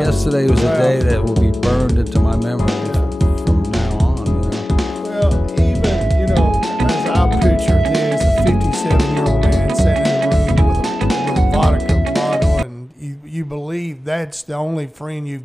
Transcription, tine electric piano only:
X:1
M:4/4
L:1/16
Q:"Swing 16ths" 1/4=114
K:F#m
V:1 name="Tine electric piano"
[F,A,EF]3 [F,A,EG]4- [F,A,EG] [F,A,EA]6- [F,A,EA] z | [F,CEG]3 [F,CEG]4- [F,CEG] [F,CEG]6- [F,CEG] z | [F,CEG]3 [F,CEG]4- [F,CEG] [F,CEB]6- [F,CEB] z | [F,A,CEG]3 [F,A,CEG]2 [F,A,CEB]6- [F,A,CEB] z4 |
[F,A,CEG]3 [F,A,CEG]2 [F,A,CEF]6- [F,A,CEF] z4 | [F,B,CEG]3 [F,B,CEB]2 [F,B,CEF]6- [F,B,CEF] z4 |]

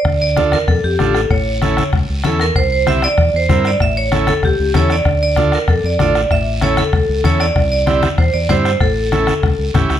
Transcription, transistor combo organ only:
X:1
M:4/4
L:1/8
Q:1/4=192
K:Dm
V:1 name="Transistor combo organ"
z2 [DFA] z3 [DFA] z | z2 [^CEA] z3 [CEA] z | z2 [CEG] z3 [CEB] z | z2 [^CEA] z3 [CEA] z |
z2 [DFA] z3 [DFA] z | z2 [^CEA] z3 [CEA] z | z2 [CEG] z3 [CEG] z | z2 [^CEA] z3 [CEG] z |]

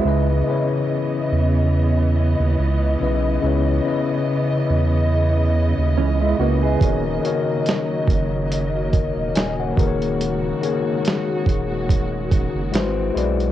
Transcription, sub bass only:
X:1
M:4/4
L:1/16
Q:"Swing 16ths" 1/4=71
K:C#dor
V:1 name="Sub bass" clef=bass
C,,2 z4 E,,4- E,, D,, C,,2 B,,,2 | C,,2 z4 E,,4- E,, D,, C,,2 C,,2 | D,,,2 z4 F,,,4- F,,, E,,, D,,,2 D,,,2- | D,,,2 z4 D,,,4- D,,, F,,, G,,,2 B,,,2 |]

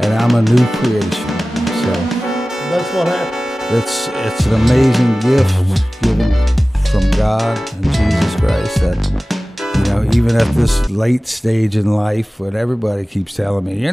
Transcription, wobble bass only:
X:1
M:4/4
L:1/16
Q:"Swing 16ths" 1/4=110
K:Bm
V:1 name="Wobble bass" clef=bass
z16 | z16 | B,,, D,,2 z4 F,,3 z2 A,,,2 z2 | z8 z C,, E,,3 z3 |
E,,, G,,,2 z4 B,,,3 z2 D,,2 z2 |]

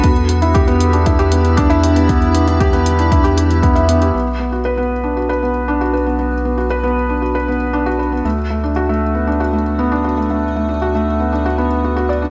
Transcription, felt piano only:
X:1
M:4/4
L:1/16
Q:1/4=117
K:Bm
V:1 name="Felt piano"
B, z B, E G B, z D E G B, z D E G B, | B, z B, E G B, z D E G G z B, e B, G | B, z B, F B B, z D F B B, z D F B B, | B, z B, F B B, z D F B B, z D F B B, |
A, z A, D F A, z B, D F A, z B, D F A, | A, z A, D F A, z B, D F B, z F F d D |]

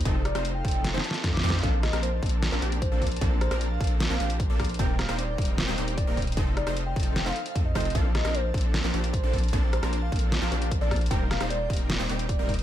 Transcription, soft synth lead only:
X:1
M:4/4
L:1/16
Q:1/4=152
K:Bb
V:1 name="Soft synth lead"
z2 d2 z g4 a3 z d'2 z | f2 e2 c3 z4 z c2 z2 | z2 c2 z f3 z f3 z d2 z | g2 f2 d3 z4 z d2 z2 |
z2 d2 z g4 f3 z e3 | f2 e2 c3 z4 z c2 z2 | z2 c2 z f3 z f3 z d2 z | g2 f2 d3 z4 z d2 z2 |]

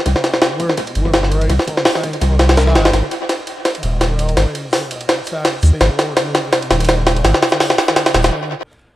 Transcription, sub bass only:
X:1
M:4/4
L:1/8
Q:"Swing 16ths" 1/4=167
K:Cm
V:1 name="Sub bass" clef=bass
C,, z4 G,,,3 | C,, z3 C,,3 G,,, | A,,, z4 E,,,3 | A,,, z6 E,, |
A,,, z4 E,,,3 | A,,, z4 E,,, z2 |]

